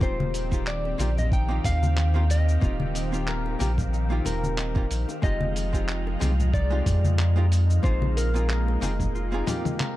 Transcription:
Already playing: D#4 F4 G#4
0.00 D#1 D#3 A#3 C4 D#4 F4 G4 C5 F5, kick, cabasa
0.20 high conga
0.34 open hi-hat, cabasa
0.51 A#3 C4 D#4 F4 G4, kick, cabasa
0.67 D5, clap, cabasa
0.85 high bongo
0.98 A#1 A#3 C4 D#4 F4 G4, open hi-hat, high conga, cabasa
1.17 D#5, low conga, cabasa
1.32 D#4 G5, kick, cabasa
1.49 A#3 C4 D#4 F4 G4
1.64 D#2 F5, kick, open hi-hat, low conga, cabasa
1.83 high conga, cabasa
1.97 clap, cabasa
2.14 A#3 C4 D#4 F4 G4, high bongo
2.30 D#5, open hi-hat, cabasa
2.49 cabasa
2.61 D#1 A#3 C4 D#4 F4 G4, kick, cabasa
2.80 high conga
2.95 D#5, open hi-hat, cabasa
3.12 A#3 C4 D#4 F4 G4, cabasa
3.27 A#4, clap, cabasa
3.46 high bongo
3.59 A#1 A#3 C4 D#4 F4 G4 A#4, open hi-hat, high conga, cabasa
3.78 kick, low conga, cabasa
3.93 D#4, cabasa
4.10 A#3 C4 D#4 F4 G4
4.25 D#1 A#4, open hi-hat, low conga, cabasa
4.44 high conga, cabasa
4.58 D#5, clap, cabasa
4.75 A#3 C4 D#4 F4 G4, kick
4.91 A#1, open hi-hat, cabasa
5.09 high bongo, cabasa
5.22 F1 F3 G#3 C4 D#4 F4 G4 D#5, kick, cabasa
5.41 high conga
5.56 open hi-hat, cabasa
5.73 G#3 C4 D#4 F4 G4, kick, cabasa
5.88 clap, cabasa
6.07 high bongo
6.20 C2 G#3 C4 D#4 F4 G4, open hi-hat, high conga, cabasa
6.40 low conga, cabasa
6.54 D#4 D5, kick, cabasa
6.70 G#3 C4 D#4 F4 G4
6.86 F2, kick, open hi-hat, low conga, cabasa
7.04 high conga, cabasa
7.19 clap, cabasa
7.36 G#3 C4 D#4 F4 G4, high bongo
7.52 open hi-hat, cabasa
7.70 cabasa
7.83 A#1 G#3 A#3 C4 D#4 F4 G#4 C5, kick, cabasa
8.02 high conga
8.17 A#4 F5, open hi-hat, cabasa
8.34 A#3 C4 D#4 F4 G#4, cabasa
8.50 A#4, clap, cabasa
8.68 high bongo
8.81 F1 A#3 C4 D#4 F4 G#4 A#4, open hi-hat, high conga, cabasa
9.00 kick, low conga, cabasa
9.15 F4, cabasa
9.32 A#3 C4 D#4 F4 G#4
9.46 A#3 C4 D#4 F4 G4 F5, open hi-hat, high tom, high bongo, low conga, cabasa
9.65 high tom, high conga, cabasa
9.80 A#4, clap, mid tom, high bongo, cabasa

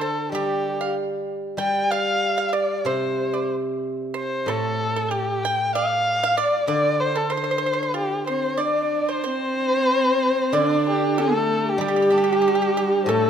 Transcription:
Already playing: D3
0.00 A4
0.32 G3 G4
0.81 F5
1.57 G3 G5
1.91 F5
2.38 F5
2.48 F5
2.53 D5
2.85 C3 C5
3.34 D5
4.14 C5
4.18 C5
4.46 A2 A4
4.96 A4
5.11 G4
5.43 G5
5.75 F5
6.23 F5
6.37 D5
6.67 D3 D5
7.00 C5
7.15 A4
7.30 C5
7.37 C5
7.44 C5
7.51 C5
7.58 C5
7.66 C5
7.73 C5
7.83 C5
7.94 F4 G4
8.22 G4
8.27 C4 C5
8.57 D4 D5
9.06 C5 D5
9.10 C5
9.24 C4 C5
9.29 C5
10.52 D3 D4 D5
10.89 G4
11.18 A3 A4
11.56 G4
11.66 G4
11.78 G3 G4
11.83 G4
11.88 G4
11.96 G4
12.02 G4
12.10 D4 G4
12.18 G4
12.24 G4
12.33 G4
12.42 G4
12.48 G4
12.55 G4
12.62 G4
12.77 G4
13.03 A2 C5
13.09 A3 A4

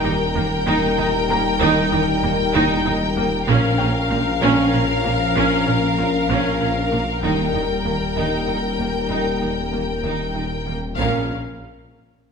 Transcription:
Already playing: D#1 G3 D#4 A#4 G5 D#6
0.04 D#2 D#3 G3 D#4
0.35 D#2 D#3 A#3
0.66 D#2 D#3 D#4
0.97 D#2 D#3 D#4
1.29 D#2 D#3 A#3 A#4 A#5
1.60 D#2 D#3 D#4
1.92 D#2 D#3 G3 D#4
2.23 D#2 D#3 A#3
2.54 D#2 D#3 D#4
2.85 D#2 D#3 D#4 A#5
3.16 D#2 D#3 A#3
3.48 A#1 A#2 F3 A#3 C#4 A#4 F5
3.78 A#1 A#2 C#4 G5
4.10 A#1 A#2 A#3 F4
4.41 A#1 A#2 A#3 C#4 C#5
4.73 A#1 A#2 C#4 A#4
5.04 A#1 A#2 A#3 F4
5.35 A#1 A#2 A#3 C#4
5.66 A#1 A#2 C#4
5.98 A#1 A#2 A#3 F4
6.28 A#1 A#2 A#3 C#4
6.60 A#1 A#2 C#4 A#4
6.91 A#1 A#2 A#3 F4
7.22 D#1 D#2 D#3 G3 A#3 D#4 A#4 G5
7.54 D#2 D#3 G3 D#4
7.85 D#2 D#3 A#3
8.16 D#2 D#3 D#4
8.47 D#2 D#3 D#4
8.79 D#2 D#3 A#3
9.09 D#2 D#3 D#4
9.41 D#2 D#3 G3 D#4
9.72 D#2 D#3 A#3 A#4
10.03 D#2 D#3 D#4
10.34 D#2 D#3 D#4
10.66 D#2 D#3 A#3
10.97 A#1 A#2 F3 C#4 A#4 F5

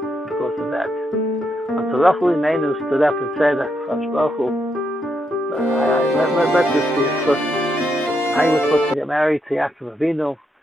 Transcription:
0.02 D4
0.30 A4
0.57 D4
0.85 A4
1.13 A3
1.41 A4
1.69 A#3
1.96 A4
2.25 D4
2.53 G4
2.80 D4
3.09 G4
3.36 D4
3.64 A#4
3.91 A#3
4.19 A#4
4.47 A#3
4.75 G4
5.02 D4
5.31 G4
5.58 D#3 A#3 C4 D4 F4 G4 C5
5.86 G4 A#4
6.05 D5
6.14 C4 A4
6.40 F4 F5
6.67 C4 D#5
6.94 G4 D#5
7.22 D4 F4 D5
7.53 G4
7.77 C4 D#5
8.06 A#4 F5
8.34 D3 C4 F4 A4
8.62 D4 A4 D5
8.82 F4
8.90 C5

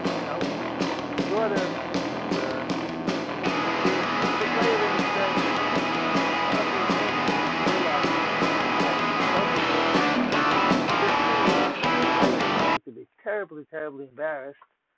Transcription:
0.04 A1, snare, open hi-hat
0.23 E1
0.41 E1, kick, snare, open hi-hat
0.60 E1
0.78 E1, snare, open hi-hat
0.99 E1, kick
1.18 E1, kick, snare, open hi-hat
1.37 E2, kick
1.55 A1, snare, open hi-hat
1.75 E1
1.94 E1, kick, snare, open hi-hat
2.13 E1
2.31 E1, snare, open hi-hat
2.51 E1, kick
2.69 E1, kick, snare, open hi-hat
2.88 E2, kick
3.07 A1, snare, open hi-hat
3.28 E1
3.44 E1 E2 B2 E3 G#3 B3, kick, snare, open hi-hat
3.49 G#4
3.64 E1 G#3 B3 G#4
3.68 E3
3.82 E1 E3 G#3, snare, open hi-hat
3.86 B3 G#4
4.01 E1 B2 E3 G#3 B3 G#4, kick
4.05 E2
4.19 E1 E3 G#3, kick
4.23 B3 G#4, snare, open hi-hat
4.39 E2 G#3 B3 G#4, kick
4.45 E3
4.57 E2 B2 E3 G#3, open hi-hat
4.61 A1 B3 G#4, snare
4.78 E1 G#3 B3 G#4
4.83 E3
4.97 E1 E2 B2 E3 G#3 G#4, kick, snare, open hi-hat
5.01 B3
5.16 E1 G#3 B3 G#4
5.21 E3
5.35 E1 E3 G#3 B3, snare, open hi-hat
5.40 G#4
5.55 E1 G#3 B3 G#4, kick
5.59 E2 B2 E3
5.74 E1 E3 G#3 B3, kick, snare, open hi-hat
5.79 G#4
5.93 E2 G#3 B3 G#4, kick
5.98 E3
6.12 A1 E2 B2 E3 G#3, snare, open hi-hat
6.17 B3 G#4
6.30 E1 G#3 B3 G#4
6.35 E3
6.49 E1 E2 B2 E3 G#3, kick, open hi-hat
6.53 B3 G#4, snare
6.69 E1 G#3 B3 G#4
6.74 E3
6.89 E1 E3 G#3, snare, open hi-hat
6.94 B3 G#4
7.07 E1 E3 G#3 B3 G#4, kick
7.12 E2 B2
7.27 E1 E3 G#3 B3, kick, snare, open hi-hat
7.32 G#4
7.46 E2 G#3 B3 G#4, kick
7.51 E3
7.64 A1 E2 B2 E3 G#3 B3, snare, open hi-hat
7.69 G#4
7.82 E1 G#3 B3 G#4
7.87 E3
8.03 E1 E2 B2 E3 G#3, kick, snare, open hi-hat
8.07 B3 G#4
8.21 E1 G#3 B3 G#4
8.26 E3
8.41 E1 E3 G#3 B3, snare, open hi-hat
8.46 G#4
8.59 E1 B2 E3 G#3 B3 G#4, kick
8.64 E2
8.79 E1 E3 G#3, kick, snare, open hi-hat
8.83 B3 G#4
8.98 E2 G#3 B3 G#4, kick
9.03 E3
9.16 A1 E2 B2 E3 G#3, snare
9.20 B3 G#4
9.36 E1 G#3 B3 G#4, floor tom
9.41 E3
9.56 E1 E2 B2 E3, kick, crash
9.94 D2 D3 A3 D4, snare, crash
10.14 E1 E2 B2
10.32 D2 D3 A3 D4, kick, crash
10.51 E1 E2 B2 E3, kick
10.70 E1 E2 B2, snare, crash
10.88 A#1 A#2 F3 A#3, kick
11.07 E1 E2 B2 E3, kick, crash
11.44 G1 G2 D3 G3, snare, crash
11.65 muted picked electric bass stroke, muted overdriven electric guitar stroke
11.83 E2 E3 B3 E4, kick, crash
12.02 E1 E2 B2 E3, kick
12.21 E1 E2 B2, snare, crash
12.39 G1 G2 D3 G3, kick
12.59 E1 E2 B2 E3, kick, crash

